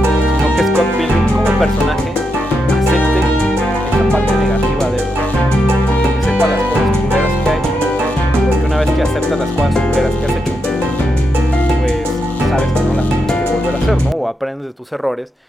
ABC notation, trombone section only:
X:1
M:4/4
L:1/8
Q:1/4=170
K:Cm
V:1 name="Trombone section" clef=bass
G,4 F,2 D,2 | G,4- G, E, F,2 | G,4 F,2 D,2 | G,4- G, E, F,2 |
G,4 F,2 D,2 | G,4- G, E, F,2 | z8 | z8 |
z8 | z8 |]